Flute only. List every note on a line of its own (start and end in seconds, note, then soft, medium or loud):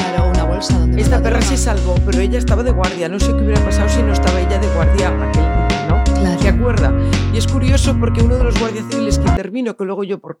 0.00 0.66 F#5 medium
3.56 4.08 D#5 loud
4.11 4.60 F5 medium
4.63 4.95 C#5 medium
4.98 5.16 C#5 medium
5.18 5.33 D#5 medium
5.35 6.38 F5 medium
9.27 9.37 F5 loud